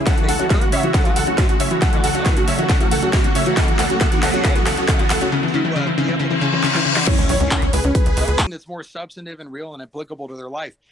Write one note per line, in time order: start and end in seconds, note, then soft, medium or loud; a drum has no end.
0.00 riser medium
0.06 0.12 C#3 loud
0.06 3.53 C#3 medium
0.06 5.28 F#3 medium
0.06 5.28 A3 medium
0.06 3.54 F#4 medium
0.06 0.14 A4 medium
0.06 0.14 F#5 medium
0.06 kick loud
0.06 snare soft
0.06 closed hi-hat medium
0.17 0.21 E3 medium
0.17 0.25 F#4 medium
0.17 closed hi-hat soft
0.28 0.36 C#2 medium
0.28 0.36 A4 medium
0.28 0.36 F#5 medium
0.28 open hi-hat loud
0.39 0.44 C#4 medium
0.39 0.46 F#4 medium
0.39 0.47 F#4 medium
0.39 closed hi-hat medium
0.50 0.53 G#2 medium
0.50 0.57 F#4 medium
0.50 kick loud
0.50 snare medium
0.50 closed hi-hat medium
0.61 0.66 C#3 medium
0.61 0.68 F#4 medium
0.61 closed hi-hat medium
0.72 0.77 C#3 medium
0.72 0.79 C#5 medium
0.72 0.79 E5 medium
0.72 open hi-hat loud
0.83 0.86 E3 medium
0.83 0.90 F#4 medium
0.83 closed hi-hat medium
0.94 0.99 C#3 medium
0.94 1.01 A4 medium
0.94 1.01 F#5 medium
0.94 kick loud
0.94 snare soft
0.94 closed hi-hat medium
1.05 1.08 E3 medium
1.05 1.12 F#4 medium
1.05 closed hi-hat soft
1.16 1.24 C#2 medium
1.16 1.23 A4 medium
1.16 1.23 F#5 medium
1.16 open hi-hat loud
1.27 1.32 C#4 medium
1.27 1.34 F#4 medium
1.27 closed hi-hat soft
1.38 1.41 G#2 medium
1.38 1.45 F#4 medium
1.38 kick loud
1.38 snare medium
1.38 closed hi-hat medium
1.49 1.54 C#3 medium
1.49 1.56 F#4 medium
1.49 closed hi-hat soft
1.60 1.65 C#3 medium
1.60 1.67 C#5 medium
1.60 1.67 E5 medium
1.60 open hi-hat loud
1.71 1.74 E3 medium
1.71 1.78 F#4 medium
1.71 closed hi-hat soft
1.82 1.87 C#3 medium
1.82 1.89 A4 medium
1.82 1.89 F#5 medium
1.82 1.89 F#5 loud
1.82 kick loud
1.82 snare medium
1.82 closed hi-hat medium
1.93 1.96 E3 medium
1.93 2.00 F#4 medium
1.93 closed hi-hat medium
2.04 2.11 C#2 medium
2.04 2.11 A4 medium
2.04 2.11 F#5 medium
2.04 open hi-hat medium
2.15 2.20 C#4 medium
2.15 2.22 F#4 medium
2.15 closed hi-hat medium
2.26 2.29 G#2 medium
2.26 2.33 F#4 medium
2.26 kick loud
2.26 snare medium
2.26 closed hi-hat medium
2.37 2.42 C#3 medium
2.37 2.44 F#4 medium
2.37 closed hi-hat medium
2.48 2.53 C#3 loud
2.48 2.55 C#5 medium
2.48 2.55 E5 medium
2.48 open hi-hat loud
2.58 2.61 E3 medium
2.58 2.66 F#4 medium
2.58 closed hi-hat medium
2.69 2.74 C#3 loud
2.69 2.77 A4 medium
2.69 2.77 F#5 medium
2.69 2.77 F#5 loud
2.69 kick loud
2.69 snare medium
2.69 closed hi-hat medium
2.80 2.83 E3 medium
2.80 2.87 F#4 medium
2.80 2.88 F#4 medium
2.80 closed hi-hat medium
2.91 2.99 C#2 medium
2.91 2.99 A4 medium
2.91 2.98 F#5 medium
2.91 2.99 F#5 medium
2.91 open hi-hat medium
3.02 3.07 C#4 medium
3.02 3.09 F#4 medium
3.02 closed hi-hat soft
3.13 3.16 G#2 medium
3.13 3.20 F#4 medium
3.13 kick loud
3.13 snare medium
3.13 closed hi-hat medium
3.24 3.29 C#3 medium
3.24 3.31 F#4 medium
3.24 closed hi-hat medium
3.35 3.40 C#3 loud
3.35 3.42 C#5 medium
3.35 3.42 E5 medium
3.35 open hi-hat loud
3.46 3.49 E3 medium
3.46 3.53 F#4 medium
3.46 closed hi-hat medium
3.57 5.30 C#3 medium
3.57 3.62 C#3 loud
3.57 5.30 D3 medium
3.57 5.30 E4 medium
3.57 3.64 A4 medium
3.57 3.64 F#5 medium
3.57 3.64 F#5 loud
3.57 kick loud
3.57 snare medium
3.57 closed hi-hat medium
3.68 3.71 E3 medium
3.68 3.75 F#4 medium
3.68 closed hi-hat medium
3.79 3.86 C#2 medium
3.79 3.86 A4 medium
3.79 3.86 F#5 medium
3.79 snare medium
3.79 open hi-hat medium
3.90 3.95 C#4 medium
3.90 3.97 F#4 medium
3.90 closed hi-hat medium
4.01 4.06 C#3 loud
4.01 4.08 A4 medium
4.01 4.08 F#5 medium
4.01 4.08 F#5 loud
4.01 kick loud
4.01 snare medium
4.01 closed hi-hat loud
4.12 4.15 E3 medium
4.12 4.19 F#4 medium
4.12 closed hi-hat medium
4.23 4.30 C#2 medium
4.23 4.30 A4 medium
4.23 4.30 F#5 medium
4.23 snare medium
4.23 open hi-hat loud
4.34 4.39 C#4 medium
4.34 4.41 F#4 medium
4.34 closed hi-hat medium
4.44 4.50 C#3 loud
4.44 4.52 A4 medium
4.44 4.52 F#5 loud
4.44 kick loud
4.44 snare medium
4.44 closed hi-hat medium
4.55 4.59 E3 medium
4.55 4.63 F#4 medium
4.55 closed hi-hat medium
4.66 4.74 C#2 medium
4.66 4.74 A4 medium
4.66 4.73 F#5 medium
4.66 4.74 F#5 medium
4.66 snare medium
4.66 open hi-hat medium
4.77 4.82 C#4 medium
4.77 4.84 F#4 medium
4.77 4.85 F#4 medium
4.77 closed hi-hat medium
4.88 4.93 C#3 loud
4.88 4.95 A4 medium
4.88 4.95 F#5 medium
4.88 4.95 F#5 loud
4.88 kick loud
4.88 snare medium
4.88 closed hi-hat loud
4.99 5.02 E3 medium
4.99 5.06 F#4 medium
4.99 closed hi-hat medium
5.10 5.18 C#2 medium
5.10 5.17 A4 medium
5.10 5.17 F#5 loud
5.10 5.17 F#5 medium
5.10 snare medium
5.10 open hi-hat loud
5.21 5.26 C#4 medium
5.21 5.28 F#4 medium
5.21 closed hi-hat medium
5.32 5.37 C#3 loud
5.43 5.46 E3 medium
5.54 5.59 C#3 loud
5.65 5.68 E3 medium
5.76 5.81 C#3 loud
5.87 5.90 E3 medium
5.98 6.03 C#3 loud
6.09 6.12 E3 medium
6.19 6.25 C#3 loud
6.19 reverse cymbal medium
6.31 6.34 E3 medium
6.41 6.47 C#3 loud
6.52 6.56 E3 medium
6.63 6.69 C#3 loud
6.63 snare medium
6.74 6.78 E3 medium
6.74 snare medium
6.85 6.90 C#3 loud
6.96 6.99 E3 medium
6.96 snare medium
7.07 7.14 E4 medium
7.07 7.14 C#5 medium
7.07 7.14 C#5 loud
7.07 kick loud
7.07 closed hi-hat loud
7.07 crash loud
7.07 impact medium
7.18 7.26 C#2 medium
7.18 7.25 C#4 medium
7.18 closed hi-hat medium
7.29 7.37 B1 loud
7.29 7.36 E4 medium
7.29 7.36 C#5 loud
7.29 7.36 C#5 medium
7.29 open hi-hat loud
7.40 7.48 C#2 medium
7.40 7.47 C#4 medium
7.40 closed hi-hat medium
7.51 7.58 C#4 medium
7.51 kick loud
7.51 clap loud
7.51 closed hi-hat loud
7.62 7.70 C#2 medium
7.62 7.69 C#4 medium
7.62 closed hi-hat medium
7.73 7.81 C#2 loud
7.73 7.80 G#4 medium
7.73 7.80 B4 medium
7.73 open hi-hat loud
7.84 7.92 C#2 medium
7.84 7.91 C#4 medium
7.84 closed hi-hat medium
7.95 8.47 G#4 medium
7.95 8.47 B4 loud
7.95 8.47 B4 medium
7.95 kick loud
7.95 closed hi-hat medium
8.06 8.14 C#2 medium
8.06 closed hi-hat medium
8.17 8.25 C#2 loud
8.17 open hi-hat loud
8.28 8.36 C#2 medium
8.28 closed hi-hat medium
8.39 kick loud
8.39 clap loud
8.39 closed hi-hat loud